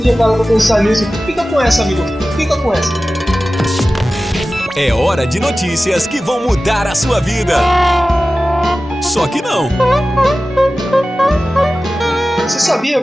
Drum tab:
RD |x-x-x-|x-x-x-|x-x-x-|x-x-x-|
SD |--o-o-|--o-o-|--o-o-|--o-o-|
BD |o-----|o-----|o-----|o-----|

RD |x-x-x-|x-x-x-|x-x-x-|x-x-x-|
SD |--o-o-|--o-o-|--o-o-|--o-o-|
BD |o-----|o-----|o-----|o-----|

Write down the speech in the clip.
tinha parado pra pensar nisso. Fica com essa, amigo. Fica com essa. É hora de notícias que vão mudar a sua vida. Só que não. Você sabia,